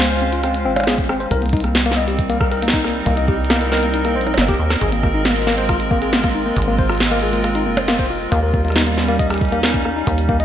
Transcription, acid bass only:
0.00 0.67 C#2 loud
0.65 1.27 G#1 medium
1.31 3.03 C2 loud
3.06 4.17 C2 loud
4.16 4.37 A#1 medium
4.38 4.55 G1 loud
4.59 4.77 D#2 medium
4.81 6.53 G#1 loud
6.57 7.68 G#1 loud
7.66 8.28 F1 medium
8.32 10.03 D#2 loud
10.07 10.45 D#2 loud

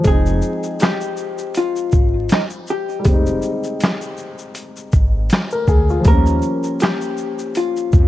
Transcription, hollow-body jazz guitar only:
0.07 0.77 G#4 loud
0.82 1.52 G4 loud
1.57 2.32 F4 loud
2.32 2.42 D#4 medium
2.70 4.90 G4 medium
6.08 6.82 A#4 loud
6.82 7.58 G4 loud
7.57 8.07 F4 medium

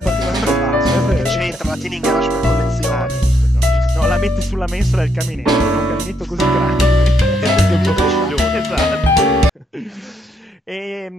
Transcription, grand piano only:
0.07 0.32 E5 medium
0.46 1.06 C#3 medium
0.46 1.06 B3 medium
0.46 1.07 E4 medium
0.46 1.07 G#4 medium
0.46 0.72 C#5 medium
0.73 1.21 D5 medium
1.25 1.41 E5 medium
2.03 2.64 A#3 medium
2.03 2.64 C#4 medium
2.03 2.65 E4 medium
2.03 2.65 G4 medium
2.44 2.81 E5 medium
2.84 3.20 C#5 medium
3.63 3.99 E5 medium
4.03 4.39 D5 medium
5.46 5.96 A3 medium
5.46 5.97 C#4 medium
5.46 5.97 D4 medium
5.46 5.97 E4 medium
6.38 7.00 F#3 medium
6.38 7.00 B3 medium
6.38 7.00 D4 medium
6.38 7.01 E4 medium
6.82 7.17 D5 medium
7.22 7.46 C5 medium
7.43 7.45 D#5 medium
7.49 7.84 E5 loud
7.87 8.23 B4 medium
7.98 8.22 G3 medium
7.98 8.22 B3 medium
7.98 8.22 D4 medium
7.98 8.22 F#4 medium
8.39 8.75 E5 medium
8.79 9.04 D#5 medium
9.06 9.42 G5 loud
9.16 9.40 A3 medium
9.16 9.41 A#3 medium
9.16 9.41 C#4 medium
9.16 9.41 G4 medium
9.44 9.49 D5 medium

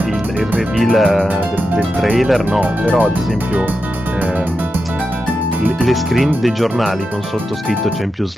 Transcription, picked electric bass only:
0.00 0.44 C2 medium
0.52 0.78 C2 medium
0.77 1.00 G2 medium
1.05 1.50 F2 medium
1.57 1.91 F2 medium
1.95 2.07 F2 medium
2.10 2.55 A1 medium
2.63 2.86 A1 medium
2.88 3.11 A1 medium
3.15 3.61 B1 loud
3.69 4.02 B1 medium
4.06 4.18 B1 medium
4.21 4.66 E2 medium
4.74 5.00 E2 medium
5.00 5.23 B1 medium
5.27 5.72 E2 medium
5.80 6.14 E2 medium
6.17 6.30 E2 medium

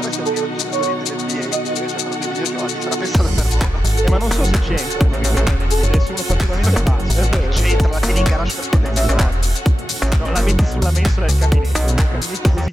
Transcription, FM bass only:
3.38 3.59 A1 loud
3.61 3.83 E1 loud
3.84 4.29 G#1 loud
5.47 5.81 E1 loud
5.83 6.04 F#1 loud
6.30 6.62 E1 loud
6.63 6.74 F#2 medium
7.10 7.32 A1 loud
7.33 7.55 E1 loud
7.56 8.01 G#1 loud
9.19 9.53 E1 loud
10.82 11.04 D#2 loud
11.05 11.27 A1 loud
11.29 11.73 C#2 loud

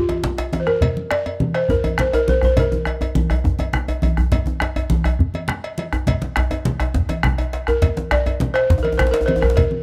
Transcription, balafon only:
0.00 0.49 F4 medium
0.60 0.67 C5 medium
0.67 1.12 A#4 medium
1.11 1.56 D5 medium
1.55 1.70 C5 medium
1.70 2.00 A#4 medium
2.00 2.13 C5 medium
2.14 2.29 A#4 medium
2.29 2.43 C5 medium
2.45 2.59 C5 medium
2.59 3.71 A#4 medium
7.68 7.95 A#4 medium
8.11 8.56 D5 medium
8.54 8.85 C5 medium
8.83 8.99 A#4 medium
8.98 9.12 C5 medium
9.11 9.27 A#4 medium
9.26 9.38 C5 medium
9.39 9.54 A#4 medium
9.39 9.43 C5 medium
9.56 9.82 A#4 medium

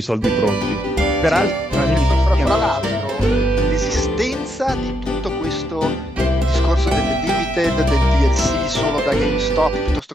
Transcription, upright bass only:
0.22 0.82 G1 medium
0.97 1.56 D2 medium
1.71 2.30 C2 medium
2.45 3.05 G2 medium
3.19 3.78 G1 medium
3.93 4.53 D2 medium
4.68 5.27 G1 medium
5.42 6.01 D2 medium
6.17 6.76 C2 medium
6.92 7.51 G1 medium
7.65 8.24 C2 medium
8.39 8.98 G1 medium
9.12 9.72 G1 medium
9.87 9.99 D2 medium

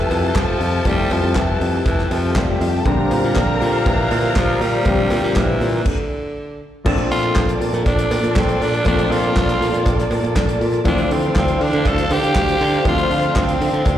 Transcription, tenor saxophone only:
0.00 0.39 E3 loud
0.37 0.89 F3 loud
0.87 1.14 G3 loud
1.12 1.39 F3 loud
1.37 1.87 E3 medium
1.87 2.14 E3 medium
2.12 2.39 F3 medium
2.37 2.74 G3 medium
3.37 3.89 D3 medium
3.87 4.39 E3 loud
4.37 4.64 F3 medium
4.62 5.38 G3 loud
5.37 5.89 E3 loud
5.87 6.62 D3 medium
7.12 7.58 F4 loud
7.87 8.39 D4 medium
8.37 8.64 C4 medium
8.62 8.87 D4 medium
8.87 9.13 D4 loud
9.12 10.11 F4 loud
10.88 11.14 D4 medium
11.13 11.37 C4 medium
11.38 11.64 C4 medium
11.63 11.89 D4 medium
11.88 12.14 A4 loud
12.12 12.87 G4 loud
12.88 13.39 F4 loud
13.38 13.98 C4 medium

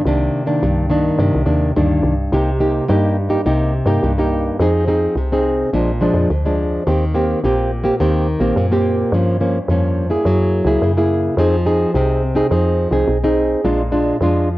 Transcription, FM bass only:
0.05 0.30 C2 loud
0.63 1.11 C2 medium
1.19 1.31 G2 medium
1.35 1.45 C2 medium
1.46 1.72 D#2 medium
1.76 2.02 D2 medium
2.03 2.29 C2 medium
2.32 2.81 C2 loud
2.89 3.38 G2 medium
3.46 3.82 C2 medium
3.86 3.99 G2 medium
4.03 4.51 C2 loud
4.59 5.08 F2 loud
5.16 5.64 C2 medium
5.73 6.09 A#1 medium
6.14 6.27 F2 medium
6.30 6.78 D2 medium
6.87 7.35 D#2 loud
7.44 7.91 A#1 medium
8.00 8.36 D#2 medium
8.40 8.53 A#1 medium
8.56 9.04 F#2 medium
9.12 9.60 G2 loud
9.68 10.17 F2 medium
10.25 10.61 F#2 medium
10.65 10.78 C#2 medium
10.82 11.30 F#2 medium
11.37 11.86 F2 loud
11.94 12.43 C2 medium
12.51 12.87 F2 medium
12.91 13.04 C2 medium
13.08 13.56 B1 loud
13.64 14.12 A#1 loud
14.21 14.57 F2 medium

